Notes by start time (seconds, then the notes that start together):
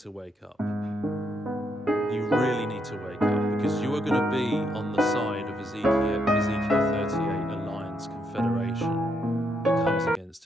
0.59 G#2
1.03 D#3
1.46 B3
1.87 D#4 G#4
2.31 D#3 D#4 F#4 B4
3.21 G#2 B3 D#4 G#4
3.64 D#3
4.09 G#2 D#4 F#4 A#4
4.52 D#3
4.98 D#4 F#4 B4
5.83 C#2 E4 G#4 C#5
6.27 G#2 D#5
6.70 C#3 G#4 B4 E5
7.13 E3
8.38 A#2
8.81 E3
9.23 A#2
9.65 E3 C#5
9.87 B4
10.07 A#4